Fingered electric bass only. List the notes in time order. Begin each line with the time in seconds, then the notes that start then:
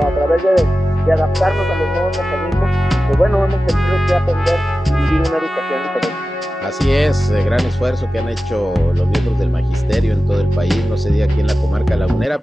Already playing: C#2
0.58 F#1
2.52 F#1
2.92 B1
3.69 F#1
4.86 C#2
6.81 F#1
8.76 F#1
9.15 B1
9.93 F#1
11.10 C#2
11.88 E1
12.10 A1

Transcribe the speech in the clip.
a través de, de adaptarnos a los nuevos mecanismos pues bueno, hemos tenido que aprender y vivir una educación diferente. Así es, eh, gran esfuerzo que han hecho los miembros del magisterio en todo el país, no se diga aquí en la comarca lagunera.